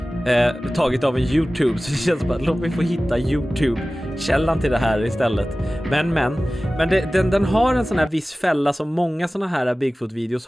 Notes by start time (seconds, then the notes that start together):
Already playing: A#3 D#4 F4 D#5
0.11 A#1 D#5, closed hi-hat
0.37 A#1, closed hi-hat
0.64 A#1, snare, closed hi-hat
0.90 A#2, closed hi-hat
1.15 A#1, kick, clap, closed hi-hat
1.29 A#2, clap
1.42 A#1, closed hi-hat
1.55 clap
1.68 A#1, clap, closed hi-hat
1.94 A#2, clap, open hi-hat
2.07 clap
2.20 A#1 A#3 D#4 F4 A#4 D#5, kick, closed hi-hat, crash
2.46 A#1 F4 A#4 D#5, closed hi-hat
2.59 A#1
2.72 A#1 F4 A#4 D#5, snare, clap, closed hi-hat
2.98 A#1 F4 A#4 C#5, kick, closed hi-hat
3.24 D#2 G3 C#4 G4 C#5 D#5, kick, closed hi-hat
3.51 D#2 G4 C#5 D#5, kick, closed hi-hat
3.76 D#2 G4 C#5 D#5 G5, snare, clap, closed hi-hat
4.02 G1 G4 C#5 D#5, closed hi-hat
4.29 G#1 G#3 D#4 F#4 G#4 A#4 B4 D#5, kick, closed hi-hat, crash
4.55 G#1 F#4 G#4 B4 D#5, kick, closed hi-hat
4.68 closed hi-hat
4.81 G#1 F#4 G#4 B4 D#5, snare, clap, closed hi-hat
5.07 G#2 F#4 G#4 B4 C#5 D#5, closed hi-hat
5.20 closed hi-hat
5.33 G#1 F#4 G#4 B4 D#5, kick, closed hi-hat
5.59 G#1 F#4 G#4 B4 D#5, kick, closed hi-hat
5.72 closed hi-hat
5.85 G#1 F#4 G#4 B4 D#5, snare, clap, closed hi-hat
6.11 A#1 F#4 G#4 B4 C#5 D#5, closed hi-hat
6.24 closed hi-hat
6.37 B1 B3 D#4 F#4 B4 D#5, kick, closed hi-hat
6.63 B1 D#4 F#4 B4 C#5 F#5, kick, closed hi-hat
6.76 closed hi-hat
6.89 B1 D#4 F#4 B4 D#5, snare, clap, closed hi-hat
7.16 B2 D#4 F#4 B4 D#5, kick, closed hi-hat
7.29 closed hi-hat
7.42 B1 D#4 F#4 B4 D#5, kick, closed hi-hat
7.68 B1 D#4 F#4 B4 D#5, closed hi-hat
7.81 closed hi-hat
7.94 D#2 D#4 F#4 B4 D#5 F#5, snare, clap, closed hi-hat